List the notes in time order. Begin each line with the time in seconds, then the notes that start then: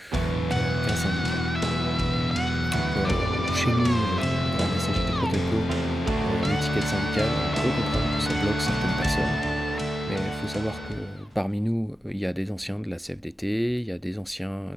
0.12 E1 E2 B2 E3 F#3 B3 E4 F#4, kick, ride
0.50 E1 B3 F#5, ride
0.87 E1 F#3, ride
1.23 E1 E2 B2 E3 B3, ride
1.56 E5
1.61 E1 F#3, snare, ride
1.99 E1 B3, kick, ride
2.31 F#5
2.36 E1 F#3, ride
2.72 D2 E2 B2 E3 F#3 B3 E4 F#4, ride
3.05 D5
3.09 F1 F2 C3 F3 A3 C4 F4, kick, ride
3.46 F1 C4, ride
3.80 C5
3.84 F1 A3, ride
4.18 C3 F3 C4 E5
4.23 F1 F2, ride
4.58 F1 A3, snare, ride
4.95 F1 C4, kick, ride
5.32 F1 A3, ride
5.69 E2 F2 C3 F3 A3 C4 F4, ride
6.05 D2 D3 F#3 A3 D4 F#4, kick, ride
6.43 D2 D4 F#5, ride
6.80 D2 A3, ride
7.18 D2 D3 A3 D4, ride
7.23 E5
7.54 D2 A3 E5, snare, ride
7.92 D2 D3 F#3 A3 D4, kick, ride
8.27 D2 A3 F#5, ride
8.31 D3 F#3 A3 D4
8.66 B1 A3 D4 F#4, ride
8.70 D3
9.02 D2 D3 F#3 A3 A5, kick, ride
9.06 A3 D4 F#4
9.24 snare
9.40 D4, ride
9.44 D2
9.78 D2 A3 E5, ride
10.15 D2 D3 A3 D4 F#5, ride
10.54 D2 A3, snare, ride
10.91 D2 D3 F#3 A3 D4, kick, ride
11.28 D2 D3 F#3 A3 D4, snare
11.48 snare
11.65 D2 A3 D4 F#4, snare
11.69 D3
11.85 snare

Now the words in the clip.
qu'un syndicat. Donc euh, chez nous, à la CGT Protelco, l'étiquette syndicale, on peut comprendre que ça bloque certaines personnes. Mais il faut savoir que parmi nous, il y a des anciens de la CFDT, il y a des anciens